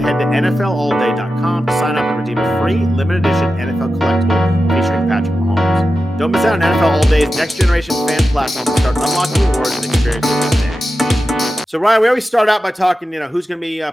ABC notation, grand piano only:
X:1
M:4/4
L:1/16
Q:"Swing 16ths" 1/4=103
K:Bm
V:1 name="Grand piano"
[DFAB]2 z4 [DFAB] z4 [DFAB] z [DFAB] z2 | [CEF^A]2 z4 [CEFA] z4 [CEFA] z [CEFA] z2 | [CEF^A]2 z4 [CEFA] z4 [CEFA] z [CEFA] [CEFA] z | [B,DFA]2 z4 [B,DFA] z4 [B,DFA] z [B,DFA] z2 |
[B,DFA]2 z4 [B,DFA] z4 [B,DFA] z [B,DFA] z2 |]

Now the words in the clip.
Head to NFLAllDay.com to sign up and redeem a free limited edition NFL collectible featuring Patrick Mahomes. Don't miss out on NFL All Day's next generation fan platform and start unlocking rewards and experiences today. So Ryan, we always start out by talking, you know, who's going to be uh,